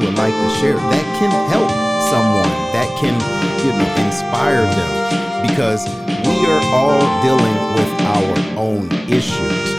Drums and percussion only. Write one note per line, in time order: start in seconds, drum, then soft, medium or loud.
0.01 snare soft
0.01 shaker soft
0.16 closed hi-hat medium
0.16 shaker soft
0.39 shaker soft
0.54 kick medium
0.54 closed hi-hat medium
0.54 triangle medium
0.54 shaker medium
0.76 kick loud
0.76 shaker soft
0.93 snare loud
0.93 open hi-hat medium
0.93 shaker soft
1.15 shaker soft
1.31 closed hi-hat medium
1.31 shaker medium
1.53 snare soft
1.53 shaker soft
1.69 kick loud
1.69 closed hi-hat medium
1.69 shaker medium
1.91 shaker soft
2.07 closed hi-hat medium
2.07 shaker medium
2.29 shaker soft
2.44 snare loud
2.44 closed hi-hat medium
2.44 shaker soft
2.67 shaker soft
2.82 kick medium
2.82 closed hi-hat medium
2.82 shaker medium
3.04 snare soft
3.04 shaker soft
3.20 kick loud
3.20 closed hi-hat medium
3.20 shaker medium
3.42 snare soft
3.42 shaker soft
3.58 closed hi-hat medium
3.58 shaker medium
3.80 snare soft
3.80 shaker soft
3.96 snare loud
3.96 closed hi-hat medium
3.96 shaker soft
4.18 shaker soft
4.34 closed hi-hat medium
4.34 shaker medium
4.56 shaker soft
4.72 kick loud
4.72 closed hi-hat medium
4.72 shaker soft
4.95 triangle medium
4.95 shaker soft
5.10 snare soft
5.10 closed hi-hat medium
5.10 shaker medium
5.33 shaker soft
5.48 snare loud
5.48 closed hi-hat medium
5.48 shaker soft
5.71 shaker soft
5.86 kick medium
5.86 closed hi-hat medium
5.86 triangle medium
5.86 shaker medium
6.08 snare soft
6.08 shaker soft
6.24 closed hi-hat medium
6.24 shaker soft
6.48 shaker soft
6.62 kick loud
6.62 closed hi-hat medium
6.62 triangle medium
6.62 shaker medium
6.86 shaker soft
7.01 snare soft
7.01 closed hi-hat medium
7.01 shaker soft
7.24 shaker soft
7.38 snare medium
7.38 closed hi-hat medium
7.38 shaker medium
7.61 shaker soft
7.77 snare medium
7.77 closed hi-hat medium
7.77 shaker medium
7.99 snare loud
7.99 closed hi-hat medium
7.99 shaker soft
8.14 snare loud
8.14 closed hi-hat medium
8.14 shaker medium
8.36 snare loud
8.36 closed hi-hat medium
8.36 shaker soft
8.91 snare medium
9.12 snare medium
9.28 kick loud
9.28 closed hi-hat medium
9.50 snare soft
9.66 closed hi-hat medium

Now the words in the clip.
would like to share that can help someone, that can, you know, inspire them because we are all dealing with our own issues.